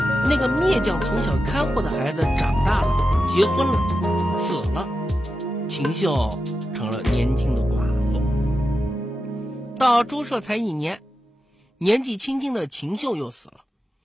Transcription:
Already playing: A#1 C#3 G#3 D#4 A#5 F6
0.09 C#5
0.23 A#3 F4 G#4 C#5 D#5 C6, kick, shaker
0.40 C5, high bongo, shaker
0.57 shaker
0.69 F1 A#3 C#4 F4 G#4 D#5 C6, high bongo, high conga, low conga
0.87 shaker
1.00 A#4, cross-stick, shaker
1.14 A#3 F4 G#4 C5 C#5 G#5, high bongo, shaker
1.31 kick, low conga
1.47 high bongo, high conga, shaker
1.60 A#3 F4 G#4 C5 C#5 D#5, shaker
1.78 low conga, shaker
1.90 A#3 F4 G#4 C5 C#5 D#5, high bongo
2.07 shaker
2.20 F1 D#3 F3 G#3 F4 G#4 C5 D#5 F5 G#5, kick, high bongo, shaker
2.37 high conga, shaker
2.53 A#5
2.67 F3 F4 G#4 C5 D#5, kick, high bongo, shaker
2.82 D#5 C6, shaker
2.98 high bongo, shaker
3.11 F2 F3 C4 F4 G#4 D#5 C#6, kick, high conga, low conga
3.28 shaker
3.42 C5 C6, cross-stick, high bongo, shaker
3.56 F3 F4 G#4 C5 G#5, shaker
3.73 kick, high bongo, low conga
3.89 high conga, shaker
4.01 F3 F4 G#4 C5 D#5 A#5, shaker
4.18 high bongo, shaker
4.31 F3 F4 G#4 C5 D#5
4.48 high bongo, shaker
4.63 kick, shaker
4.79 shaker
5.09 kick, shaker
5.24 shaker
5.40 shaker
5.70 shaker
5.85 cross-stick, shaker
6.01 shaker
6.15 kick
6.31 shaker
6.46 shaker
6.61 shaker
6.92 shaker
7.02 A#3 F4 G#4
7.06 A#1 C#3 G#3 D#4 G#4 C5 C#5, snare, clap
7.11 D#5

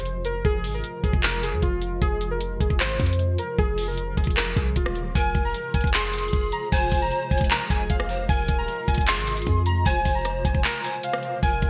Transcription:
Already playing: F1 C3 F3 G#3 F4 C5
0.05 closed hi-hat
0.25 A#4, closed hi-hat
0.45 F1 G#4, kick, closed hi-hat
0.64 G#1, open hi-hat
0.74 A#4
0.84 closed hi-hat
1.04 F1 G#4, kick, closed hi-hat
1.13 F1, kick
1.23 A#4, clap, closed hi-hat
1.43 G#4, closed hi-hat
1.53 F2
1.62 F1 F4, kick, closed hi-hat
1.82 closed hi-hat
2.02 F1 C3 F4 G#4, kick, closed hi-hat
2.21 closed hi-hat
2.31 A#4
2.41 closed hi-hat
2.60 F1 G#4, kick, closed hi-hat
2.70 kick
2.80 G#1 C5, clap, closed hi-hat
3.00 F2, kick, closed hi-hat
3.06 closed hi-hat
3.13 closed hi-hat
3.19 closed hi-hat
3.38 A#4, closed hi-hat
3.59 F1 G#4, kick, closed hi-hat
3.78 open hi-hat
3.88 A#4
3.98 closed hi-hat
4.17 F1 G#4, kick, closed hi-hat
4.24 kick, closed hi-hat
4.30 closed hi-hat
4.37 A#4, clap, closed hi-hat
4.56 C2 G#4, kick, closed hi-hat
4.76 D#1 F4, kick, closed hi-hat
4.86 cross-stick
4.95 closed hi-hat
5.15 F1 C3 F3 G#3 F4 A#4 G#5, kick, closed hi-hat
5.35 F1, kick, closed hi-hat
5.45 A#5
5.54 closed hi-hat
5.74 F1 G#5, kick, closed hi-hat
5.81 kick, closed hi-hat
5.87 closed hi-hat
5.94 G#4 C6, clap, closed hi-hat
6.00 closed hi-hat
6.07 closed hi-hat
6.13 closed hi-hat
6.18 closed hi-hat
6.23 closed hi-hat
6.28 closed hi-hat
6.33 F1, kick, closed hi-hat
6.52 A#5, closed hi-hat
6.72 F1 C5 G#5, kick, closed hi-hat
6.92 F1, kick, open hi-hat
7.02 A#5
7.11 closed hi-hat
7.31 F1 G#5, kick, closed hi-hat
7.38 kick, closed hi-hat
7.44 closed hi-hat
7.51 A#4 A#5, clap, closed hi-hat
7.70 F1 G#4 G#5, kick, closed hi-hat
7.90 F1 F5, kick, closed hi-hat
8.00 cross-stick
8.09 C5, closed hi-hat
8.29 F1 F3 F4 A#4 G#5, kick, closed hi-hat
8.48 D#1, kick, closed hi-hat
8.58 A#5
8.68 closed hi-hat
8.88 F1 G#5, kick, closed hi-hat
8.94 kick, closed hi-hat
9.01 closed hi-hat
9.08 G#4 C6, clap, closed hi-hat
9.14 G#1, closed hi-hat
9.21 closed hi-hat
9.27 closed hi-hat
9.32 closed hi-hat
9.37 closed hi-hat
9.42 closed hi-hat
9.47 F2, kick, closed hi-hat
9.66 A#5, closed hi-hat
9.86 F1 C5 G#5, kick, closed hi-hat
10.05 F1, kick, open hi-hat
10.15 A#5
10.25 cross-stick, closed hi-hat
10.45 F1 G#5, kick, closed hi-hat
10.55 kick
10.64 A#4 A#5, clap, closed hi-hat
10.84 C5 G#5, closed hi-hat
11.03 F5, closed hi-hat
11.13 cross-stick
11.23 closed hi-hat
11.43 F1 C3 G#3 F4 A#4 G#5, kick, closed hi-hat
11.62 F1, kick, closed hi-hat

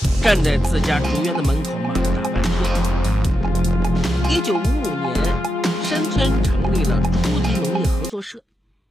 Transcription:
0.04 F1 F3 G#3 C4, kick, closed hi-hat, crash
0.25 low woodblock
0.35 closed hi-hat
0.45 closed hi-hat
0.65 closed hi-hat, low woodblock
0.75 snare
0.85 C2, snare, clap, closed hi-hat
1.04 F3 C4 F4, closed hi-hat, low woodblock
1.15 closed hi-hat
1.25 closed hi-hat
1.35 low woodblock
1.45 kick, open hi-hat
1.65 closed hi-hat
1.85 low woodblock
1.95 F1, closed hi-hat
2.05 closed hi-hat
2.25 closed hi-hat, low woodblock
2.35 F1
2.45 snare, clap, closed hi-hat
2.64 F1 F3 C4 F4, closed hi-hat
2.75 snare, closed hi-hat
2.85 closed hi-hat
3.05 G#1, open hi-hat
3.25 F1 F4, kick, closed hi-hat
3.45 low woodblock
3.55 closed hi-hat
3.65 closed hi-hat
3.85 closed hi-hat, low woodblock
3.95 snare
4.04 C2, snare, clap, closed hi-hat
4.24 F3 C4 F4, closed hi-hat, low woodblock
4.35 closed hi-hat
4.45 closed hi-hat
4.55 low woodblock
4.65 kick, open hi-hat
4.85 closed hi-hat
5.05 low woodblock
5.15 F1, closed hi-hat
5.25 closed hi-hat
5.45 closed hi-hat, low woodblock
5.65 snare, clap, closed hi-hat
5.84 F3 C4 F4, closed hi-hat
5.95 snare, closed hi-hat
6.05 closed hi-hat
6.15 G#1
6.25 open hi-hat
6.44 F1 C4, kick, closed hi-hat
6.65 low woodblock
6.75 closed hi-hat
6.85 closed hi-hat
7.05 closed hi-hat, low woodblock
7.15 snare
7.25 C2, snare, clap, closed hi-hat
7.44 F3 C4 F4, closed hi-hat, low woodblock
7.55 closed hi-hat
7.65 closed hi-hat
7.75 low woodblock
7.85 kick, open hi-hat
8.05 closed hi-hat

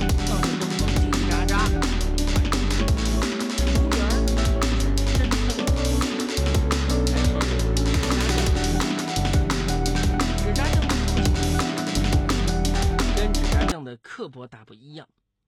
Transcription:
Already playing: G3 D4 F#4 G4
0.00 E3 D4 G4 F#5, snare
0.09 E1 D4, kick, closed hi-hat
0.17 E3 D4 G4 F#5, snare
0.27 closed hi-hat, open hi-hat
0.33 E3 G3 D4
0.38 F#5
0.44 F#4, snare, closed hi-hat
0.53 snare
0.61 snare, closed hi-hat
0.70 snare
0.79 F#1 D4, closed hi-hat
0.88 snare
0.95 E3 D4 G4 F#5, kick, closed hi-hat
1.14 G4, snare, closed hi-hat
1.23 snare
1.30 E1 E3 D4 G4 F#5, closed hi-hat, open hi-hat
1.49 D4, closed hi-hat
1.56 E3 D4 G4 G5, snare
1.66 kick, closed hi-hat
1.74 E3 D4 G4 F#5
1.83 F#4, snare, closed hi-hat
1.92 snare
2.01 D1, closed hi-hat
2.18 D4, closed hi-hat
2.27 snare
2.36 F#1, kick, closed hi-hat
2.45 snare
2.53 G4, snare, closed hi-hat
2.62 snare
2.71 snare, closed hi-hat, open hi-hat
2.78 A3 E4 G4 C#5, snare
2.88 A1 B3 C#4, kick, closed hi-hat
2.96 A3 E4 G4 C#5, snare
3.05 closed hi-hat, open hi-hat
3.12 A3 E4 G4
3.17 C#5
3.23 G4, snare, closed hi-hat
3.32 snare
3.40 snare, closed hi-hat
3.50 snare
3.58 B1 C#4, closed hi-hat
3.67 snare
3.74 A3 E4 G4 C#5, kick, closed hi-hat
3.93 A4, snare, closed hi-hat
4.02 snare
4.09 A1 A3 E4 G4 C#5, closed hi-hat, open hi-hat
4.28 C#4, closed hi-hat
4.36 A3 E4 G4 E5, snare
4.45 kick, closed hi-hat
4.53 A3 E4 G4 C#5
4.63 G4, snare, closed hi-hat
4.72 snare
4.80 G1, closed hi-hat
4.98 C#4, closed hi-hat
5.07 snare
5.15 kick, closed hi-hat
5.24 snare
5.32 A4, snare, closed hi-hat
5.50 D4 A4, closed hi-hat, open hi-hat
5.57 B3 A4 C#5 D5, snare
5.67 B1 C#4, kick, closed hi-hat
5.75 B3 A4 C#5 D5, snare
5.85 closed hi-hat, open hi-hat
5.91 B3 A4 C#5
6.02 F#4, snare, closed hi-hat
6.11 snare
6.20 snare, closed hi-hat
6.29 snare
6.37 C#2 C#4, closed hi-hat
6.46 snare
6.53 B3 A4 C#5, kick, closed hi-hat
6.72 A4, snare, closed hi-hat
6.81 snare
6.88 B1 B3 A4 C#5 D5, closed hi-hat, open hi-hat
7.07 C#4, closed hi-hat
7.14 B3 A4 C#5 D5, snare
7.24 kick, closed hi-hat
7.32 B3 A4 C#5 D5
7.42 F#4, snare, closed hi-hat
7.51 snare
7.59 A1, closed hi-hat
7.77 C#4, closed hi-hat
7.86 snare
7.94 B1 C#4, kick, snare, closed hi-hat
8.02 B3 A4 C#5 D5, snare, closed hi-hat
8.11 F#4, snare, closed hi-hat
8.21 snare, closed hi-hat
8.28 E3 D4 F#4 G4 F#5, snare, closed hi-hat, open hi-hat
8.38 snare, closed hi-hat
8.46 E1 G3 D4 F#5, kick, closed hi-hat
8.54 E3 D4 G4 F#5, snare
8.64 closed hi-hat, open hi-hat
8.70 E3 D4 G4
8.76 F#5
8.81 E4, snare, closed hi-hat
8.90 snare
8.99 snare, closed hi-hat
9.08 snare
9.16 F#1 D4, closed hi-hat
9.25 snare
9.32 E3 D4 G4 F#5, kick, closed hi-hat
9.51 G4, snare, closed hi-hat
9.60 snare
9.67 E1 E3 D4 G4 F#5, closed hi-hat, open hi-hat
9.86 D4, closed hi-hat
9.93 E3 D4 G4 G5, snare
10.03 kick, closed hi-hat
10.11 E3 D4 G4 F#5
10.21 E4, snare, closed hi-hat
10.30 snare
10.38 D1, closed hi-hat
10.56 D4, closed hi-hat
10.65 snare
10.73 kick, closed hi-hat
10.82 snare
10.90 G4, snare, closed hi-hat
11.08 closed hi-hat, open hi-hat
11.16 E3 D4 G4 F#5, snare
11.25 E1 D4, kick, closed hi-hat
11.33 E3 D4 G4 F#5, snare
11.43 closed hi-hat, open hi-hat
11.49 E3 D4 G4
11.54 F#5
11.60 E4, snare, closed hi-hat
11.69 snare
11.78 snare, closed hi-hat
11.87 snare
11.95 F#1 D4, closed hi-hat
12.04 snare
12.11 E3 D4 G4 F#5, kick, closed hi-hat
12.30 G4, snare, closed hi-hat
12.39 snare
12.46 E1 E3 D4 G4 F#5, closed hi-hat, open hi-hat
12.65 D4, closed hi-hat
12.73 E3 D4 G4 G5, snare
12.82 kick, closed hi-hat
12.90 E3 D4 G4 F#5
13.00 E4, snare, closed hi-hat
13.09 snare
13.17 D1, closed hi-hat
13.35 D4, closed hi-hat
13.44 snare
13.52 F#1 E4, kick, closed hi-hat
13.60 E3 D4 G4 F#5, snare

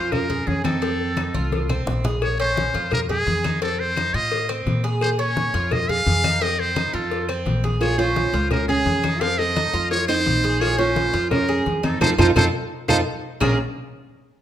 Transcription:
Already playing: F2 F4 C5
0.12 C#4 A#4, cowbell, high conga, low conga, claves
0.30 G#4, high conga, low conga
0.47 F2 C#4 G#4, cowbell, high conga
0.64 C4 D#4 A4, cowbell, high conga, claves
0.82 C4, cowbell, high conga
0.99 high conga
1.17 D#4, cowbell, high conga, claves
1.34 C2 F4, high conga
1.52 cowbell, high conga
1.69 C4, low conga, claves
1.86 A#1, cowbell, low conga
2.04 G#4, cowbell, low conga
2.22 C#5, cowbell, high conga, claves
2.40 C#4 C5, high conga
2.57 cowbell, high conga
2.74 F2 F4, cowbell, high conga
2.92 A#4, cowbell, high conga, low conga, claves
3.09 G#4, high conga, low conga
3.27 F2, cowbell, high conga
3.44 D#4, cowbell, high conga, claves
3.62 C4 A4, cowbell, high conga
3.80 C5, high conga
3.97 D#4, cowbell, high conga, claves
4.14 A2 F4 D#5, high conga
4.32 cowbell, high conga
4.49 C4, high conga, claves
4.66 A#2, cowbell, high conga
4.84 G#4, cowbell
5.01 C5, cowbell, high conga, claves
5.19 C#4 C#5, high conga
5.36 cowbell, high conga
5.54 F2 F4, cowbell, high conga
5.71 D#5, cowbell, high conga, low conga, claves
5.89 G#4 F5, high conga, low conga
6.06 F2, cowbell, high conga
6.24 D#4, cowbell, high conga, claves
6.41 C4 D#5, cowbell, high conga
6.59 C5, high conga
6.76 D#4, cowbell, high conga, claves
6.93 F2 F4 A4, high conga
7.11 cowbell, high conga
7.29 C4, high conga, claves
7.46 A#1, cowbell, high conga
7.64 G#4, cowbell, high conga
7.81 F4 C#5, cowbell, claves
7.98 C#4 F4 C5, high conga
8.16 cowbell, high conga
8.33 C#2 F4, cowbell, high conga
8.51 C#4 A#4, cowbell, high conga, low conga, claves
8.68 C#4 G#4, high conga, low conga
8.86 F2, cowbell, high conga
9.03 D#4, cowbell, high conga, claves
9.21 C4 A4 F5, cowbell, high conga
9.39 A4 D#5, high conga
9.56 D#4, cowbell, high conga, claves
9.73 F2 F4, high conga
9.91 F4 C#5, cowbell, high conga
10.08 C4 D#4 C5, high conga, claves
10.26 A#1, cowbell, high conga
10.44 G#4, cowbell
10.61 F4 C#5, cowbell, high conga, claves
10.78 C#4 F4 C5, high conga
10.96 cowbell, high conga
11.13 F2 F4, cowbell, high conga
11.31 C#4 A#4, cowbell, high conga, low conga, claves
11.48 G#4, high conga
11.66 F2, cowbell, high conga
11.83 C4 D#4 A4, cowbell, high conga, claves
12.01 F2 C4 D#4 F4 A4 C5, cowbell, low conga, claves
12.18 F2 C4 D#4 F4 A4 C5, cowbell, low conga, claves
12.36 F2 C4 D#4 F4 A4 C5, cowbell, low conga, claves
12.88 F2 C4 D#4 F4 A4 C5, cowbell, low conga, claves
13.40 A#1 A#3 C#4 F4 G#4 A#4, low bongo, low conga, claves

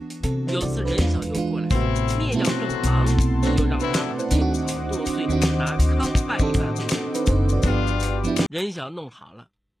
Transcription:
Already playing: E3 B3 D4 F#4
0.10 closed hi-hat
0.23 C3 C4 A4, closed hi-hat
0.47 E4 C5, snare
0.61 C2 F#4 D5, closed hi-hat
0.85 D4 B4, snare
0.97 E2 E3 G#3 D4, snare, closed hi-hat
1.02 F4
1.21 E2, closed hi-hat
1.34 E3 G#3 D4, closed hi-hat
1.38 F4
1.70 A1 C3 E3 A3 B3 C4 E4 A4 F#5 A5 C6, kick, closed hi-hat, maracas
1.75 F#4
1.96 maracas
2.08 closed hi-hat, maracas
2.31 B2 A3 B3, maracas
2.36 C4 E4
2.45 F#3 C4 F#4, finger snap, snare, closed hi-hat, maracas
2.69 muted upright bass stroke, maracas
2.83 B1, closed hi-hat, maracas
3.06 snare, closed hi-hat, maracas
3.19 kick, closed hi-hat, maracas
3.43 F#3 A3 B3 C4 F#4, snare, maracas
3.47 D4
3.57 kick, closed hi-hat
3.80 E3 C4 D4 E4 B4, maracas
3.94 F#4 D5, finger snap, snare, closed hi-hat, maracas
4.19 E4 C5, maracas
4.31 D2 D#3 C4 D4 C5 D#5 D6, closed hi-hat, maracas
4.35 D#4
4.41 F#4
4.54 maracas
4.68 closed hi-hat, maracas
4.93 maracas
5.06 muted upright bass stroke, closed hi-hat, maracas
5.28 D#2 D#3 C4 D4, maracas
5.33 F#4
5.42 finger snap, snare, closed hi-hat, maracas
5.67 maracas
5.79 D2, closed hi-hat, maracas
6.03 D3, snare, closed hi-hat, maracas
6.15 kick, closed hi-hat, maracas
6.39 D#3 C4 D4, kick, maracas
6.43 A4
6.54 A2, kick, closed hi-hat
6.76 snare, maracas
6.89 finger snap, snare, closed hi-hat, maracas
7.15 D#4 B4, closed hi-hat, maracas
7.26 F#1 D#4 C5, kick, closed hi-hat, maracas
7.49 F#4 D5, maracas
7.62 G1 F3 B3 D4 F4 B4 D5 G5 D6, kick, closed hi-hat, maracas
7.67 D4 G4
7.87 maracas
8.00 closed hi-hat, maracas
8.24 F3 B3 D4, maracas
8.28 E4
8.37 B3 D4 G4, finger snap, snare, closed hi-hat, maracas

